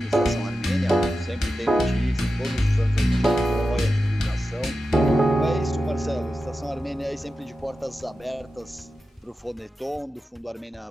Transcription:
Already playing: G#2
0.12 B3 D4 F4 G#4, ride
0.25 A#2, kick, ride
0.63 F#2, kick, hi-hat pedal, ride
0.89 B3 D4 F4 G#4, ride
1.02 F2, kick, ride
1.41 D2, kick, hi-hat pedal, ride
1.67 B3 D#4 F4 G#4
1.79 B1, kick, ride
2.19 A#1, kick, hi-hat pedal, ride
2.44 snare, ride
2.58 G#1, kick, ride
2.97 B1, kick, hi-hat pedal, ride
3.11 snare
3.24 B3 D4 F4 G#4, snare, ride
3.37 A#1, kick, ride
3.78 G#1, kick, hi-hat pedal, ride
4.20 A#1, kick, ride
4.63 D2, kick, hi-hat pedal, ride
4.92 D#2 D#3 C#4 F4 F#4 G#4, kick, ride
5.00 C#3
5.07 D#2 F4
5.13 F#4
5.19 G#4

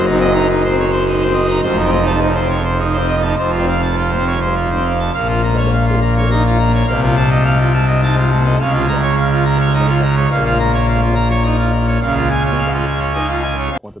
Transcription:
Already playing: F#1 F#2
0.07 D#4
0.12 C4
0.20 D#5
0.31 D#4 A#5
0.49 D#4
0.64 C5
0.69 C4
0.79 C#5
0.91 C5
1.06 D#4
1.20 C5
1.24 C4
1.33 D#5
1.44 D#4
1.48 A#5
1.63 F1 F2 C5
1.77 D#4
1.82 C4
1.91 D#5
2.01 D#4
2.07 A5
2.21 D#4
2.35 C5
2.39 C4
2.49 C#5
2.64 C5
2.78 D#4
2.93 C5
2.97 C4
3.08 D#5
3.17 D#4
3.22 A5
3.37 F1 F2 C5
3.52 F4
3.58 C4
3.68 F5
3.82 A5
3.97 F4
4.11 C5
4.17 C4
4.26 C#5
4.41 C5
4.55 F4
4.70 C5
4.75 C4
4.85 F5
5.00 A5
5.14 A#1 A#2 F5
5.28 F4
5.43 A#5
5.58 C#5
5.73 F5
5.86 F4
6.01 A#5
6.17 C#5
6.31 D#4 A#5
6.45 F4
6.59 A#5
6.74 C#5
6.87 C2 C3 F5
7.03 F4
7.16 A5
7.30 D#5
7.45 F5
7.59 F4
7.73 A5
7.88 D#5
8.03 D#4 A5
8.18 F4
8.31 A5
8.45 D#5
8.60 C#2 C#3 F5
8.73 F4
8.88 A#5
9.02 C#5
9.16 F5
9.32 F4
9.45 A#5
9.60 C#5
9.74 D#4 A#5
9.88 F4
10.03 A#5
10.16 C#5
10.31 A#1 A#2 F5
10.45 F4
10.59 A#5
10.73 C#5
10.88 F5
11.01 F4
11.15 A#5
11.30 C#5
11.44 D#4 A#5
11.59 F4
11.73 A#5
11.87 C#5
12.02 C#2 C#3 F5
12.15 F4
12.30 G#5
12.45 C#5
12.58 F5
12.71 F4
12.86 G#5
12.99 C#5
13.14 D#4 G#5
13.28 F4
13.43 G#5
13.58 C#5
13.72 C2 C3 F5

